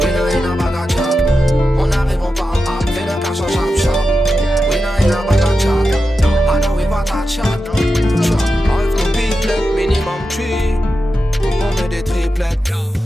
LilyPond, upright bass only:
\new Staff \with { instrumentName = "Upright bass" } { \clef bass \time 4/4 \key f \major \tempo 4 = 97 f,16 r16 f,4. c,2 | f,16 r16 f,4. f,2 | g,16 r16 g,4. d,2 | a,16 r16 a,4. e,2 |
d,16 r16 d,4. a,,2 | }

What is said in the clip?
We not in a bagachat. On arrive, on parle up. Fais le cash en sharp sharp. We not in a bagachat. I know we part that chat. Chat. I've no people, minimum three. On met des triplettes.